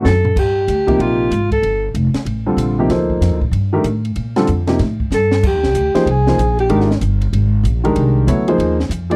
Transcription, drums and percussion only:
0.05 snare, hi-hat pedal
0.25 floor tom
0.36 kick, crash
0.68 hi-hat pedal, ride
0.88 kick, ride
1.00 ride
1.31 hi-hat pedal, ride
1.51 kick, ride
1.63 ride
1.95 hi-hat pedal, ride
2.14 snare, ride
2.26 ride
2.58 hi-hat pedal, ride
2.90 snare, ride
3.10 kick
3.22 snare, hi-hat pedal, ride
3.41 kick
3.53 ride
3.84 hi-hat pedal, ride
4.05 ride
4.16 ride
4.36 snare, ride
4.47 hi-hat pedal, ride
4.67 snare, ride
4.79 snare, ride
5.00 kick
5.12 snare, hi-hat pedal
5.31 snare
5.43 kick, crash
5.63 snare
5.75 hi-hat pedal, ride
5.95 snare, ride
6.07 ride
6.27 snare
6.39 hi-hat pedal, ride
6.59 ride
6.70 ride
6.80 snare
6.91 snare
7.01 hi-hat pedal, ride
7.21 ride
7.33 ride
7.65 hi-hat pedal, ride
7.85 ride
7.96 ride
8.28 hi-hat pedal, ride
8.48 ride
8.60 ride
8.80 snare
8.91 hi-hat pedal, ride
9.11 ride

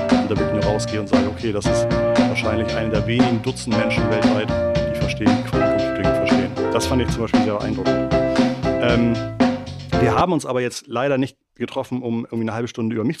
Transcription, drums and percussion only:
0.10 snare, clap, closed hi-hat, tambourine
0.36 kick, closed hi-hat, tambourine
0.61 kick, closed hi-hat, tambourine
0.87 closed hi-hat, tambourine
1.13 snare, clap, closed hi-hat, tambourine
1.39 closed hi-hat, tambourine
1.65 kick, closed hi-hat, tambourine
1.91 kick, closed hi-hat, tambourine
2.16 snare, clap, closed hi-hat, tambourine
2.42 closed hi-hat, tambourine
2.68 closed hi-hat, tambourine
2.95 kick, closed hi-hat
3.20 snare, clap, closed hi-hat, tambourine
3.46 closed hi-hat, tambourine
3.58 closed hi-hat
3.71 closed hi-hat
3.97 kick, closed hi-hat, tambourine
4.11 closed hi-hat
4.23 snare, clap, closed hi-hat, tambourine
4.49 kick, closed hi-hat, tambourine
4.75 kick, closed hi-hat, tambourine
5.01 kick, closed hi-hat, tambourine
5.26 snare, clap, closed hi-hat, tambourine
5.53 kick, closed hi-hat, tambourine
5.65 closed hi-hat
5.79 closed hi-hat
6.04 kick, closed hi-hat, tambourine
6.30 snare, clap, closed hi-hat, tambourine
6.56 closed hi-hat, tambourine
6.82 closed hi-hat, tambourine
7.08 kick, closed hi-hat
7.34 snare, clap, closed hi-hat, tambourine
7.60 closed hi-hat, tambourine
7.72 closed hi-hat
7.86 closed hi-hat, tambourine
8.11 kick, closed hi-hat, tambourine
8.36 snare, clap, closed hi-hat, tambourine
8.63 kick, closed hi-hat, tambourine
8.88 kick, closed hi-hat, tambourine
9.14 closed hi-hat, tambourine
9.40 snare, clap, closed hi-hat, tambourine
9.66 closed hi-hat, tambourine
9.79 closed hi-hat
9.93 kick, closed hi-hat, tambourine
10.18 closed hi-hat

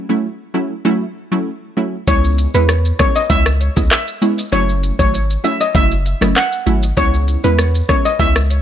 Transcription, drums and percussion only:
2.08 kick, shaker
2.24 shaker
2.38 closed hi-hat, shaker
2.54 shaker
2.69 cross-stick, shaker
2.85 shaker
2.99 kick, cross-stick, closed hi-hat, shaker
3.16 shaker
3.30 kick, shaker
3.46 cross-stick, shaker
3.61 closed hi-hat, shaker
3.77 kick, shaker
3.91 cross-stick, clap, shaker
4.08 shaker
4.22 closed hi-hat, shaker
4.38 shaker
4.53 shaker
4.69 shaker
4.83 closed hi-hat, shaker
4.99 kick, shaker
5.14 shaker
5.30 shaker
5.44 closed hi-hat, shaker
5.61 shaker
5.75 kick, shaker
5.91 shaker
6.06 closed hi-hat, shaker
6.22 cross-stick, shaker
6.36 cross-stick, clap, shaker
6.52 shaker
6.67 closed hi-hat, shaker
6.83 shaker
6.97 kick, shaker
7.14 shaker
7.28 closed hi-hat, shaker
7.44 shaker
7.59 cross-stick, shaker
7.75 shaker
7.89 kick, cross-stick, closed hi-hat, shaker
8.05 shaker
8.20 kick, shaker
8.36 cross-stick, shaker
8.50 closed hi-hat, shaker

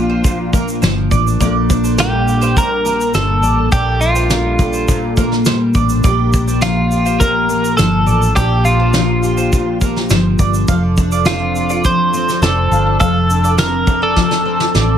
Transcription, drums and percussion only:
0.24 kick, shaker
0.53 kick, shaker
0.68 shaker
0.83 snare, shaker
1.11 kick, shaker
1.27 shaker
1.41 kick, shaker
1.70 kick, shaker
1.84 shaker
1.98 snare, shaker
2.28 shaker
2.42 shaker
2.57 kick, shaker
2.86 shaker
3.01 shaker
3.14 snare, shaker
3.43 shaker
3.72 kick, shaker
4.01 shaker
4.16 shaker
4.30 snare, shaker
4.59 kick, shaker
4.73 shaker
4.88 kick, shaker
5.17 kick, shaker
5.32 snare
5.45 snare, shaker
5.74 kick, shaker
5.89 shaker
6.04 kick, shaker
6.33 kick, shaker
6.48 shaker
6.62 snare, shaker
6.91 shaker
7.06 shaker
7.21 kick, shaker
7.50 shaker
7.65 shaker
7.78 snare, shaker
8.07 shaker
8.22 shaker
8.37 kick, shaker
8.65 shaker
8.94 snare, shaker
9.23 shaker
9.38 shaker
9.53 kick, shaker
9.81 kick, shaker
9.96 snare
10.10 snare, shaker
10.39 kick, shaker
10.54 shaker
10.68 kick, shaker
10.97 kick, shaker
11.12 shaker
11.26 snare, shaker
11.55 shaker
11.70 shaker
11.84 kick, shaker
12.14 shaker
12.29 snare, shaker
12.43 snare, shaker
12.72 shaker
13.01 kick, shaker
13.30 shaker
13.44 shaker
13.58 snare, shaker
13.87 kick, shaker
14.16 kick, snare
14.31 snare
14.60 snare
14.75 snare

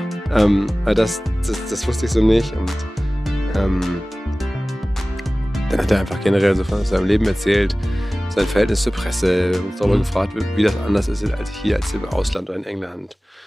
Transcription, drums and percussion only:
0.11 closed hi-hat
0.26 kick
0.40 clap, closed hi-hat
0.68 kick, closed hi-hat
0.98 closed hi-hat
1.26 kick, closed hi-hat
1.54 clap, closed hi-hat
1.83 closed hi-hat
2.12 kick, closed hi-hat
2.40 closed hi-hat
2.69 clap, closed hi-hat
2.97 kick, closed hi-hat
3.26 kick, closed hi-hat
3.54 kick, closed hi-hat
3.83 clap, closed hi-hat
4.12 closed hi-hat
4.40 closed hi-hat
4.69 closed hi-hat
4.83 kick
4.97 clap, closed hi-hat
5.26 kick, closed hi-hat
5.55 kick, closed hi-hat, high tom
5.83 closed hi-hat, mid tom
6.12 closed hi-hat, mid tom
6.26 mid tom
6.40 floor tom, open hi-hat
6.55 floor tom
6.69 kick, closed hi-hat, crash
6.97 closed hi-hat
7.12 kick
7.26 clap, closed hi-hat
7.54 kick, closed hi-hat
7.83 kick, closed hi-hat
8.12 closed hi-hat
8.40 clap, closed hi-hat
8.69 kick, closed hi-hat
8.97 closed hi-hat
9.26 closed hi-hat
9.54 clap, closed hi-hat
9.83 kick, closed hi-hat
10.12 closed hi-hat
10.40 closed hi-hat
10.69 clap, closed hi-hat
10.97 kick, closed hi-hat
11.26 kick, closed hi-hat
11.54 closed hi-hat
11.69 kick
11.83 clap, closed hi-hat
12.12 kick, closed hi-hat

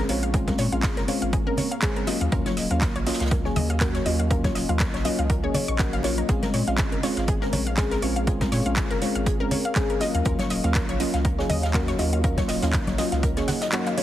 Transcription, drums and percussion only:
0.09 closed hi-hat, open hi-hat, high bongo
0.23 closed hi-hat
0.34 kick, closed hi-hat
0.47 kick, snare, closed hi-hat, high conga
0.58 snare, closed hi-hat, open hi-hat
0.72 closed hi-hat
0.83 kick, snare, clap, closed hi-hat
0.97 snare, closed hi-hat
1.08 closed hi-hat, open hi-hat
1.22 closed hi-hat
1.33 kick, closed hi-hat
1.57 closed hi-hat, open hi-hat, low conga
1.72 closed hi-hat
1.82 kick, snare, clap, closed hi-hat
1.96 closed hi-hat
2.07 snare, closed hi-hat, open hi-hat, high bongo
2.21 closed hi-hat
2.32 kick, closed hi-hat
2.46 snare, closed hi-hat, high conga
2.57 snare, closed hi-hat, open hi-hat
2.71 closed hi-hat
2.81 kick, snare, clap, closed hi-hat
2.96 closed hi-hat
3.07 snare, closed hi-hat, open hi-hat
3.13 snare, closed hi-hat
3.20 snare, closed hi-hat
3.26 snare, closed hi-hat
3.31 kick, closed hi-hat
3.45 snare
3.56 closed hi-hat, open hi-hat, high conga, low conga
3.70 closed hi-hat
3.80 kick, snare, clap, closed hi-hat
3.95 snare, closed hi-hat
4.06 closed hi-hat, open hi-hat, high bongo
4.20 closed hi-hat
4.31 kick, closed hi-hat
4.44 kick, snare, closed hi-hat, high bongo, high conga
4.55 snare, closed hi-hat, open hi-hat
4.69 closed hi-hat
4.80 kick, snare, clap, closed hi-hat
4.94 snare, closed hi-hat
5.05 closed hi-hat, open hi-hat
5.19 closed hi-hat
5.30 kick, closed hi-hat
5.54 closed hi-hat, open hi-hat, low conga
5.68 closed hi-hat
5.79 kick, snare, clap, closed hi-hat
5.93 closed hi-hat
6.03 snare, closed hi-hat, open hi-hat, high bongo
6.18 closed hi-hat
6.29 kick, closed hi-hat
6.42 snare, closed hi-hat, high conga
6.53 snare, closed hi-hat, open hi-hat
6.67 closed hi-hat
6.78 kick, snare, clap, closed hi-hat
6.92 closed hi-hat
7.03 snare, closed hi-hat, open hi-hat
7.17 snare, closed hi-hat
7.28 kick, closed hi-hat
7.42 snare
7.53 closed hi-hat, open hi-hat, high conga, low conga
7.67 closed hi-hat
7.77 kick, snare, clap, closed hi-hat
7.91 snare, closed hi-hat
8.02 closed hi-hat, open hi-hat, high bongo
8.16 closed hi-hat
8.27 kick, closed hi-hat
8.41 kick, snare, closed hi-hat, high conga
8.52 snare, closed hi-hat, open hi-hat
8.66 closed hi-hat
8.76 kick, snare, clap, closed hi-hat
8.91 snare, closed hi-hat
9.02 closed hi-hat, open hi-hat
9.16 closed hi-hat
9.26 kick, closed hi-hat
9.51 closed hi-hat, open hi-hat, low conga
9.65 closed hi-hat
9.75 kick, snare, clap, closed hi-hat
9.90 closed hi-hat
10.00 snare, closed hi-hat, open hi-hat, high bongo
10.15 closed hi-hat
10.25 kick, closed hi-hat
10.39 snare, closed hi-hat, high conga
10.50 snare, closed hi-hat, open hi-hat
10.64 closed hi-hat
10.75 kick, snare, clap, closed hi-hat
10.89 closed hi-hat
11.00 closed hi-hat, open hi-hat
11.14 snare, closed hi-hat
11.25 kick, closed hi-hat
11.39 snare
11.49 closed hi-hat, open hi-hat, high conga, low conga
11.63 snare, closed hi-hat
11.74 kick, snare, clap, closed hi-hat
11.88 snare, closed hi-hat
11.99 closed hi-hat, open hi-hat, high bongo
12.13 closed hi-hat
12.24 kick, closed hi-hat
12.37 kick, snare, closed hi-hat, high conga
12.48 snare, closed hi-hat, open hi-hat
12.62 snare, closed hi-hat
12.73 kick, snare, clap, closed hi-hat
12.87 snare, closed hi-hat, high conga
12.98 snare, closed hi-hat, open hi-hat
13.12 snare, closed hi-hat
13.23 kick, closed hi-hat
13.37 snare, closed hi-hat
13.48 snare, closed hi-hat, open hi-hat, low conga
13.61 snare, closed hi-hat
13.72 snare, clap, closed hi-hat
13.86 snare, clap, closed hi-hat
13.97 closed hi-hat, open hi-hat, high bongo

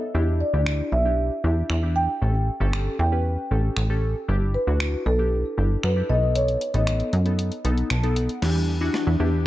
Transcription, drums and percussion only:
0.66 finger snap
1.70 finger snap
2.73 finger snap
3.77 finger snap
4.80 finger snap
5.83 finger snap
6.35 closed hi-hat
6.48 closed hi-hat
6.61 closed hi-hat
6.74 closed hi-hat
6.87 finger snap, closed hi-hat
7.00 closed hi-hat
7.13 closed hi-hat
7.26 closed hi-hat
7.39 closed hi-hat
7.52 closed hi-hat
7.65 closed hi-hat
7.78 closed hi-hat
7.90 finger snap, closed hi-hat
8.04 closed hi-hat
8.16 closed hi-hat
8.29 closed hi-hat
8.42 snare, crash
8.94 snare

